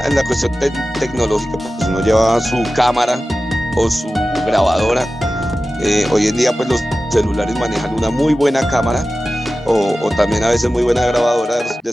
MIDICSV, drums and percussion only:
0, 0, Header, 1, 2, 480
1, 0, Start_track
1, 0, Key_signature, -6, "minor"
1, 0, Tempo, 425532
1, 121, Time_signature, 4, 2, 24, 8
1, 13314, End_track
2, 0, Start_track
2, 0, Title_t, "Drums"
2, 121, Note_on_c, 9, 36, 125
2, 121, Note_on_c, 9, 42, 86
2, 234, Note_off_c, 9, 36, 0
2, 234, Note_off_c, 9, 42, 0
2, 361, Note_on_c, 9, 36, 98
2, 362, Note_on_c, 9, 42, 86
2, 474, Note_off_c, 9, 36, 0
2, 474, Note_off_c, 9, 42, 0
2, 482, Note_on_c, 9, 36, 95
2, 594, Note_off_c, 9, 36, 0
2, 601, Note_on_c, 9, 42, 66
2, 714, Note_off_c, 9, 42, 0
2, 841, Note_on_c, 9, 42, 78
2, 954, Note_off_c, 9, 42, 0
2, 1081, Note_on_c, 9, 38, 123
2, 1081, Note_on_c, 9, 42, 73
2, 1194, Note_off_c, 9, 38, 0
2, 1194, Note_off_c, 9, 42, 0
2, 1321, Note_on_c, 9, 36, 101
2, 1321, Note_on_c, 9, 42, 83
2, 1434, Note_off_c, 9, 36, 0
2, 1434, Note_off_c, 9, 42, 0
2, 1442, Note_on_c, 9, 42, 49
2, 1555, Note_off_c, 9, 42, 0
2, 1561, Note_on_c, 9, 42, 86
2, 1674, Note_off_c, 9, 42, 0
2, 1802, Note_on_c, 9, 46, 97
2, 1914, Note_off_c, 9, 46, 0
2, 2041, Note_on_c, 9, 36, 124
2, 2041, Note_on_c, 9, 42, 86
2, 2154, Note_off_c, 9, 36, 0
2, 2154, Note_off_c, 9, 42, 0
2, 2281, Note_on_c, 9, 36, 96
2, 2281, Note_on_c, 9, 42, 85
2, 2361, Note_off_c, 9, 42, 0
2, 2361, Note_on_c, 9, 42, 70
2, 2394, Note_off_c, 9, 36, 0
2, 2402, Note_on_c, 9, 36, 91
2, 2442, Note_off_c, 9, 42, 0
2, 2442, Note_on_c, 9, 42, 51
2, 2515, Note_off_c, 9, 36, 0
2, 2522, Note_off_c, 9, 42, 0
2, 2522, Note_on_c, 9, 42, 68
2, 2582, Note_off_c, 9, 42, 0
2, 2582, Note_on_c, 9, 42, 60
2, 2643, Note_off_c, 9, 42, 0
2, 2643, Note_on_c, 9, 42, 51
2, 2702, Note_off_c, 9, 42, 0
2, 2702, Note_on_c, 9, 42, 40
2, 2762, Note_off_c, 9, 42, 0
2, 2762, Note_on_c, 9, 42, 82
2, 2875, Note_off_c, 9, 42, 0
2, 3001, Note_on_c, 9, 38, 117
2, 3002, Note_on_c, 9, 42, 72
2, 3114, Note_off_c, 9, 38, 0
2, 3115, Note_off_c, 9, 42, 0
2, 3242, Note_on_c, 9, 42, 83
2, 3322, Note_off_c, 9, 42, 0
2, 3322, Note_on_c, 9, 42, 66
2, 3402, Note_off_c, 9, 42, 0
2, 3402, Note_on_c, 9, 42, 50
2, 3481, Note_off_c, 9, 42, 0
2, 3481, Note_on_c, 9, 42, 85
2, 3594, Note_off_c, 9, 42, 0
2, 3721, Note_on_c, 9, 36, 93
2, 3722, Note_on_c, 9, 42, 96
2, 3834, Note_off_c, 9, 36, 0
2, 3835, Note_off_c, 9, 42, 0
2, 3962, Note_on_c, 9, 36, 119
2, 3962, Note_on_c, 9, 42, 86
2, 4075, Note_off_c, 9, 36, 0
2, 4075, Note_off_c, 9, 42, 0
2, 4202, Note_on_c, 9, 36, 98
2, 4202, Note_on_c, 9, 42, 86
2, 4314, Note_off_c, 9, 42, 0
2, 4315, Note_off_c, 9, 36, 0
2, 4322, Note_on_c, 9, 36, 94
2, 4322, Note_on_c, 9, 42, 51
2, 4435, Note_off_c, 9, 36, 0
2, 4435, Note_off_c, 9, 42, 0
2, 4443, Note_on_c, 9, 42, 58
2, 4522, Note_off_c, 9, 42, 0
2, 4522, Note_on_c, 9, 42, 56
2, 4602, Note_off_c, 9, 42, 0
2, 4602, Note_on_c, 9, 42, 56
2, 4682, Note_off_c, 9, 42, 0
2, 4682, Note_on_c, 9, 36, 90
2, 4682, Note_on_c, 9, 42, 80
2, 4795, Note_off_c, 9, 36, 0
2, 4795, Note_off_c, 9, 42, 0
2, 4921, Note_on_c, 9, 38, 120
2, 4922, Note_on_c, 9, 42, 72
2, 5034, Note_off_c, 9, 38, 0
2, 5034, Note_off_c, 9, 42, 0
2, 5162, Note_on_c, 9, 36, 100
2, 5162, Note_on_c, 9, 42, 71
2, 5242, Note_off_c, 9, 42, 0
2, 5242, Note_on_c, 9, 42, 67
2, 5274, Note_off_c, 9, 36, 0
2, 5322, Note_off_c, 9, 42, 0
2, 5322, Note_on_c, 9, 42, 67
2, 5402, Note_off_c, 9, 42, 0
2, 5402, Note_on_c, 9, 36, 96
2, 5402, Note_on_c, 9, 37, 69
2, 5402, Note_on_c, 9, 42, 83
2, 5515, Note_off_c, 9, 36, 0
2, 5515, Note_off_c, 9, 37, 0
2, 5515, Note_off_c, 9, 42, 0
2, 5522, Note_on_c, 9, 37, 100
2, 5635, Note_off_c, 9, 37, 0
2, 5642, Note_on_c, 9, 46, 98
2, 5755, Note_off_c, 9, 46, 0
2, 5882, Note_on_c, 9, 36, 121
2, 5882, Note_on_c, 9, 42, 83
2, 5995, Note_off_c, 9, 36, 0
2, 5995, Note_off_c, 9, 42, 0
2, 6122, Note_on_c, 9, 36, 95
2, 6122, Note_on_c, 9, 42, 84
2, 6202, Note_off_c, 9, 42, 0
2, 6202, Note_on_c, 9, 42, 68
2, 6235, Note_off_c, 9, 36, 0
2, 6242, Note_on_c, 9, 36, 95
2, 6281, Note_off_c, 9, 42, 0
2, 6281, Note_on_c, 9, 42, 49
2, 6355, Note_off_c, 9, 36, 0
2, 6361, Note_off_c, 9, 42, 0
2, 6361, Note_on_c, 9, 42, 69
2, 6421, Note_off_c, 9, 42, 0
2, 6421, Note_on_c, 9, 42, 59
2, 6481, Note_off_c, 9, 42, 0
2, 6481, Note_on_c, 9, 42, 50
2, 6541, Note_off_c, 9, 42, 0
2, 6541, Note_on_c, 9, 42, 41
2, 6601, Note_off_c, 9, 42, 0
2, 6601, Note_on_c, 9, 42, 81
2, 6714, Note_off_c, 9, 42, 0
2, 6841, Note_on_c, 9, 38, 115
2, 6841, Note_on_c, 9, 42, 72
2, 6953, Note_off_c, 9, 38, 0
2, 6954, Note_off_c, 9, 42, 0
2, 7080, Note_on_c, 9, 42, 86
2, 7161, Note_off_c, 9, 42, 0
2, 7161, Note_on_c, 9, 42, 64
2, 7241, Note_off_c, 9, 42, 0
2, 7241, Note_on_c, 9, 42, 49
2, 7320, Note_off_c, 9, 42, 0
2, 7320, Note_on_c, 9, 42, 83
2, 7433, Note_off_c, 9, 42, 0
2, 7560, Note_on_c, 9, 36, 94
2, 7560, Note_on_c, 9, 42, 99
2, 7673, Note_off_c, 9, 36, 0
2, 7673, Note_off_c, 9, 42, 0
2, 7800, Note_on_c, 9, 42, 87
2, 7801, Note_on_c, 9, 36, 120
2, 7913, Note_off_c, 9, 36, 0
2, 7913, Note_off_c, 9, 42, 0
2, 8040, Note_on_c, 9, 42, 88
2, 8041, Note_on_c, 9, 36, 98
2, 8153, Note_off_c, 9, 42, 0
2, 8154, Note_off_c, 9, 36, 0
2, 8161, Note_on_c, 9, 36, 96
2, 8274, Note_off_c, 9, 36, 0
2, 8281, Note_on_c, 9, 42, 66
2, 8394, Note_off_c, 9, 42, 0
2, 8521, Note_on_c, 9, 42, 77
2, 8633, Note_off_c, 9, 42, 0
2, 8760, Note_on_c, 9, 38, 121
2, 8761, Note_on_c, 9, 42, 75
2, 8873, Note_off_c, 9, 38, 0
2, 8874, Note_off_c, 9, 42, 0
2, 9000, Note_on_c, 9, 36, 101
2, 9000, Note_on_c, 9, 42, 84
2, 9113, Note_off_c, 9, 36, 0
2, 9113, Note_off_c, 9, 42, 0
2, 9120, Note_on_c, 9, 42, 51
2, 9233, Note_off_c, 9, 42, 0
2, 9241, Note_on_c, 9, 42, 83
2, 9354, Note_off_c, 9, 42, 0
2, 9481, Note_on_c, 9, 46, 95
2, 9594, Note_off_c, 9, 46, 0
2, 9721, Note_on_c, 9, 36, 125
2, 9721, Note_on_c, 9, 42, 85
2, 9833, Note_off_c, 9, 36, 0
2, 9834, Note_off_c, 9, 42, 0
2, 9961, Note_on_c, 9, 36, 98
2, 9961, Note_on_c, 9, 42, 90
2, 10041, Note_off_c, 9, 42, 0
2, 10041, Note_on_c, 9, 42, 68
2, 10074, Note_off_c, 9, 36, 0
2, 10081, Note_on_c, 9, 36, 98
2, 10121, Note_off_c, 9, 42, 0
2, 10121, Note_on_c, 9, 42, 52
2, 10194, Note_off_c, 9, 36, 0
2, 10201, Note_off_c, 9, 42, 0
2, 10201, Note_on_c, 9, 42, 70
2, 10262, Note_off_c, 9, 42, 0
2, 10262, Note_on_c, 9, 42, 60
2, 10321, Note_off_c, 9, 42, 0
2, 10321, Note_on_c, 9, 42, 49
2, 10381, Note_off_c, 9, 42, 0
2, 10381, Note_on_c, 9, 42, 40
2, 10441, Note_off_c, 9, 42, 0
2, 10441, Note_on_c, 9, 42, 81
2, 10554, Note_off_c, 9, 42, 0
2, 10681, Note_on_c, 9, 38, 124
2, 10681, Note_on_c, 9, 42, 74
2, 10794, Note_off_c, 9, 38, 0
2, 10794, Note_off_c, 9, 42, 0
2, 10921, Note_on_c, 9, 42, 80
2, 11001, Note_off_c, 9, 42, 0
2, 11001, Note_on_c, 9, 42, 67
2, 11081, Note_off_c, 9, 42, 0
2, 11081, Note_on_c, 9, 42, 51
2, 11161, Note_off_c, 9, 42, 0
2, 11161, Note_on_c, 9, 42, 82
2, 11274, Note_off_c, 9, 42, 0
2, 11400, Note_on_c, 9, 36, 92
2, 11401, Note_on_c, 9, 42, 95
2, 11513, Note_off_c, 9, 36, 0
2, 11514, Note_off_c, 9, 42, 0
2, 11641, Note_on_c, 9, 36, 122
2, 11641, Note_on_c, 9, 42, 87
2, 11754, Note_off_c, 9, 36, 0
2, 11754, Note_off_c, 9, 42, 0
2, 11881, Note_on_c, 9, 36, 94
2, 11882, Note_on_c, 9, 42, 87
2, 11994, Note_off_c, 9, 36, 0
2, 11995, Note_off_c, 9, 42, 0
2, 12001, Note_on_c, 9, 42, 49
2, 12002, Note_on_c, 9, 36, 93
2, 12114, Note_off_c, 9, 36, 0
2, 12114, Note_off_c, 9, 42, 0
2, 12121, Note_on_c, 9, 42, 56
2, 12202, Note_off_c, 9, 42, 0
2, 12202, Note_on_c, 9, 42, 56
2, 12281, Note_off_c, 9, 42, 0
2, 12281, Note_on_c, 9, 42, 59
2, 12361, Note_off_c, 9, 42, 0
2, 12361, Note_on_c, 9, 36, 91
2, 12361, Note_on_c, 9, 42, 81
2, 12474, Note_off_c, 9, 36, 0
2, 12474, Note_off_c, 9, 42, 0
2, 12600, Note_on_c, 9, 38, 116
2, 12601, Note_on_c, 9, 42, 70
2, 12713, Note_off_c, 9, 38, 0
2, 12714, Note_off_c, 9, 42, 0
2, 12841, Note_on_c, 9, 42, 66
2, 12921, Note_off_c, 9, 42, 0
2, 12921, Note_on_c, 9, 42, 69
2, 13001, Note_off_c, 9, 42, 0
2, 13001, Note_on_c, 9, 42, 71
2, 13081, Note_off_c, 9, 42, 0
2, 13081, Note_on_c, 9, 37, 68
2, 13081, Note_on_c, 9, 42, 84
2, 13194, Note_off_c, 9, 37, 0
2, 13194, Note_off_c, 9, 42, 0
2, 13201, Note_on_c, 9, 37, 101
2, 13314, Note_off_c, 9, 37, 0
2, 13314, End_track
0, 0, End_of_file